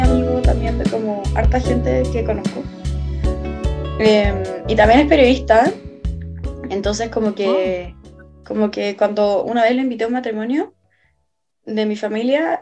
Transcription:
0.00 0.34 E2 medium
0.00 4.80 B2 medium
0.00 0.04 B3 medium
0.00 1.61 B3 medium
0.00 1.49 B3 medium
0.00 0.04 C#4 medium
0.00 0.05 E4 medium
0.00 1.61 E4 medium
0.00 0.06 G#4 medium
0.00 1.66 C#5 loud
0.04 1.50 C#4 medium
0.04 1.50 E4 medium
0.04 1.50 G#4 medium
0.04 1.51 E5 loud
0.04 kick loud
0.04 closed hi-hat medium
0.44 0.80 B1 medium
0.44 kick medium
0.44 closed hi-hat medium
0.66 snare soft
0.85 snare loud
0.85 closed hi-hat medium
1.24 1.60 C#2 medium
1.24 closed hi-hat medium
1.44 kick loud
1.64 2.34 D2 loud
1.64 4.81 F#3 medium
1.64 3.09 A3 medium
1.64 3.10 D4 medium
1.64 4.81 E4 medium
1.64 3.10 E4 medium
1.64 3.10 F#4 medium
1.64 3.11 C#5 medium
1.64 closed hi-hat medium
2.04 closed hi-hat medium
2.45 snare loud
2.45 closed hi-hat loud
2.65 muted fingered electric bass stroke soft
2.85 3.54 C#2 medium
2.85 closed hi-hat medium
3.24 4.69 A3 medium
3.24 4.70 D4 medium
3.24 4.70 E4 medium
3.24 4.70 F#4 medium
3.24 3.65 C#5 medium
3.24 kick medium
3.24 closed hi-hat medium
3.45 3.64 A3 medium
3.45 3.64 F#4 medium
3.64 3.99 D2 medium
3.64 3.84 C#4 medium
3.64 3.84 A4 medium
3.64 4.03 A4 medium
3.64 4.02 D5 medium
3.64 kick loud
3.64 closed hi-hat medium
3.85 4.81 E4 medium
3.85 4.80 C#5 medium
4.05 4.24 B4 medium
4.05 4.23 E5 medium
4.05 snare loud
4.05 closed hi-hat medium
4.24 4.42 F#2 medium
4.24 4.44 C#5 medium
4.24 4.43 F#5 medium
4.24 kick medium
4.45 4.64 B4 medium
4.45 4.64 E5 medium
4.45 closed hi-hat medium
4.65 4.82 B1 medium
4.65 5.03 A4 medium
4.65 5.02 D5 medium
4.84 5.54 C#2 loud
4.84 6.29 B3 medium
4.84 6.29 C#4 medium
4.84 4.91 D#4 medium
4.84 6.30 G#4 medium
4.84 6.30 C#5 medium
4.84 kick loud
4.84 closed hi-hat loud
4.91 6.33 E4 medium
5.25 closed hi-hat medium
5.65 snare loud
5.65 closed hi-hat loud
5.85 muted fingered electric bass stroke medium
6.05 6.74 E2 medium
6.05 kick medium
6.05 closed hi-hat medium
6.44 7.89 B3 medium
6.44 7.90 C#4 medium
6.44 6.51 D4 medium
6.44 7.90 G#4 medium
6.44 7.90 C#5 medium
6.44 kick medium
6.44 closed hi-hat medium
6.51 7.93 E4 medium
6.84 7.19 B1 medium
6.84 kick medium
6.84 closed hi-hat medium
7.05 7.24 G#4 medium
7.05 7.23 E5 medium
7.25 7.44 E4 medium
7.25 7.43 C#5 medium
7.25 snare loud
7.25 closed hi-hat medium
7.45 7.63 B4 medium
7.64 7.99 C#2 medium
7.64 7.84 B3 medium
7.64 7.83 G#4 medium
7.64 closed hi-hat medium
7.84 8.23 G#3 medium
7.84 8.22 E4 medium
7.84 kick loud
8.04 8.74 D2 medium
8.04 9.49 A3 medium
8.04 9.49 D4 medium
8.04 9.50 E4 medium
8.04 9.50 F#4 medium
8.04 8.12 C5 medium
8.04 closed hi-hat loud
8.13 9.54 C#5 loud
8.44 closed hi-hat medium
8.84 snare loud
8.84 closed hi-hat loud
9.05 muted fingered electric bass stroke soft
9.24 9.94 C#2 medium
9.24 kick medium
9.24 closed hi-hat medium
9.63 11.09 A3 medium
9.63 11.09 D4 medium
9.63 11.09 E4 medium
9.63 11.10 F#4 medium
9.63 10.05 E5 medium
9.63 closed hi-hat medium
9.84 10.04 A3 medium
9.84 10.03 F#4 medium
10.03 10.39 D2 medium
10.03 10.23 C#4 medium
10.03 10.23 A4 medium
10.03 kick medium
10.03 closed hi-hat medium
10.24 11.20 E4 medium
10.24 11.20 C#5 medium
10.24 snare soft
10.44 10.63 A4 medium
10.44 10.63 D5 medium
10.44 muted fingered electric bass stroke soft
10.44 snare medium
10.64 10.81 F#2 medium
10.64 10.84 B4 medium
10.64 10.83 E5 medium
10.64 high tom medium
10.84 11.04 C#5 medium
10.84 11.03 F#5 medium
10.84 mid tom medium
11.04 11.21 C#2 medium
11.04 11.42 E5 soft
11.04 11.42 A5 medium
11.04 floor tom medium

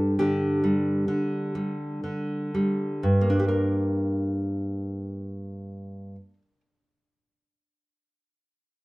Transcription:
0.00 1.04 G2 medium
0.00 0.62 G3 soft
0.00 0.14 D4 medium
0.00 0.14 A4 medium
0.19 1.07 D3 soft
0.19 2.50 D4 soft
0.19 2.49 G4 medium
0.64 1.54 G3 soft
1.08 2.02 D3 soft
1.55 2.53 G3 soft
2.04 3.02 D3 soft
2.54 3.03 G3 soft
3.03 6.15 G2 medium
3.21 6.33 A#3 soft
3.30 6.42 D4 soft
3.39 3.48 G4 soft
3.48 6.60 A#4 soft

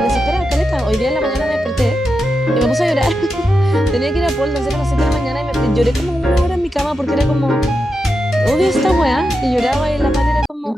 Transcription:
0.00 0.49 C3 medium
0.00 0.49 G3 medium
0.00 0.49 F4 medium
0.00 0.49 A#4 medium
0.00 0.49 C#5 medium
0.00 0.17 G#5 loud
0.08 0.49 A#1 medium
0.08 snare soft
0.08 ride soft
0.15 0.40 G5 medium
0.37 0.58 F5 medium
0.37 kick soft
0.50 0.92 C2 medium
0.50 hi-hat pedal soft
0.50 ride medium
0.57 0.81 D#5 medium
0.79 1.00 C#5 medium
0.79 ride soft
0.92 1.18 D#2 medium
0.92 ride medium
0.98 1.23 C5 medium
1.20 1.74 G#3 medium
1.20 1.74 C#4 medium
1.20 1.75 G4 medium
1.20 1.75 C5 medium
1.20 1.40 C#5 medium
1.20 1.75 D#5 medium
1.20 muted upright bass stroke soft
1.35 1.76 F2 medium
1.35 ride soft
1.39 1.65 D#5 medium
1.65 1.82 C#5 medium
1.77 2.18 G#2 medium
1.77 2.08 C5 medium
1.77 snare soft
1.77 hi-hat pedal medium
1.77 ride medium
2.05 2.25 A#4 medium
2.05 kick medium
2.05 ride soft
2.19 2.60 C3 medium
2.19 ride medium
2.24 2.51 C5 medium
2.47 2.60 F3 medium
2.47 2.60 A#3 medium
2.47 2.60 D#4 medium
2.47 2.60 G#4 medium
2.47 2.60 C5 medium
2.47 2.67 C#5 medium
2.61 3.01 A#2 medium
2.61 ride soft
2.65 2.93 D#5 medium
2.88 3.08 C5 medium
2.88 ride soft
3.02 3.17 G#2 medium
3.02 hi-hat pedal medium
3.02 ride medium
3.07 3.32 G#4 medium
3.17 3.30 F2 medium
3.30 3.44 D#2 medium
3.30 3.50 F4 medium
3.30 ride medium
3.44 3.85 G2 medium
3.48 3.74 G4 medium
3.72 3.85 D#3 medium
3.72 3.85 G#3 medium
3.72 3.85 C#4 medium
3.72 3.85 G4 medium
3.72 3.86 A#4 medium
3.72 3.91 A#4 medium
3.86 4.27 F2 medium
3.86 ride medium
3.90 4.60 G#4 medium
4.14 kick soft
4.28 4.69 C#2 medium
4.28 hi-hat pedal medium
4.28 ride medium
4.56 4.75 G4 medium
4.56 ride soft
4.69 5.10 C2 medium
4.69 ride medium
4.74 5.97 F4 medium
4.97 5.10 D#3 medium
4.97 5.11 G#3 medium
4.97 5.11 C#4 medium
4.97 5.11 G4 medium
4.97 5.11 A#4 medium
4.97 snare soft
5.10 5.52 A#1 medium
5.10 ride medium
5.53 5.94 C2 medium
5.53 5.78 D#3 medium
5.53 5.79 G#3 medium
5.53 5.79 C#4 medium
5.53 5.79 G4 medium
5.53 5.79 A#4 medium
5.53 ride medium
5.81 snare soft
5.94 6.35 C#2 medium
5.94 snare soft
5.94 hi-hat pedal medium
5.94 ride medium
6.23 6.36 G3 medium
6.23 6.36 C4 medium
6.23 6.36 F4 medium
6.23 6.37 A#4 medium
6.23 6.37 C#5 medium
6.23 kick soft
6.36 6.62 D#2 medium
6.36 ride medium
6.64 muted upright bass stroke soft
6.78 7.19 F2 medium
6.78 hi-hat pedal medium
6.78 ride medium
7.06 7.46 D#3 medium
7.06 7.46 G#3 medium
7.06 7.46 C#4 medium
7.06 7.46 G4 medium
7.06 7.46 A#4 medium
7.20 7.61 C3 medium
7.20 ride medium
7.48 7.61 D#3 medium
7.48 7.61 G#3 medium
7.48 7.61 C#4 medium
7.48 7.62 G4 medium
7.48 7.62 A#4 medium
7.62 7.88 A#2 medium
7.62 ride medium
7.68 7.94 G#5 medium
7.89 8.09 G5 medium
7.89 muted upright bass stroke soft
8.04 8.45 G#2 medium
8.04 8.32 F5 medium
8.04 hi-hat pedal medium
8.04 ride medium
8.32 8.52 D#5 medium
8.32 ride soft
8.46 8.71 E2 medium
8.46 hi-hat pedal medium
8.50 8.93 C5 medium
8.61 snare medium
8.73 9.27 F3 medium
8.73 9.27 A#3 medium
8.73 9.27 D#4 medium
8.73 9.27 G#4 medium
8.73 9.28 C#5 medium
8.73 muted upright bass stroke soft
8.73 snare medium
8.88 9.29 D#2 medium
8.88 9.17 A#5 medium
8.88 kick medium
8.88 crash medium
9.18 9.36 G#5 medium
9.29 9.55 A#1 medium
9.29 hi-hat pedal medium
9.29 ride medium
9.34 9.59 F#5 medium
9.58 9.75 F5 medium
9.58 muted upright bass stroke soft
9.58 snare soft
9.58 ride soft
9.72 10.12 F#1 medium
9.72 10.18 C#5 medium
9.72 snare soft
9.72 ride medium
9.99 10.12 D#3 medium
9.99 10.12 G#3 medium
9.99 10.12 C#4 medium
9.99 10.13 F#4 medium
9.99 10.13 C5 medium
9.99 kick soft
10.13 10.46 A#1 medium
10.13 10.42 A#5 medium
10.13 ride medium
10.42 snare soft

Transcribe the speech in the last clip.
desespera, Caleta. Hoy día en la mañana me desperté y me puse a llorar. Tenía que ir a pole dance, era a las 7 de la mañana y me, lloré como una hora en mi cama porque era como, odio esta weá. Y lloraba y la pali era como,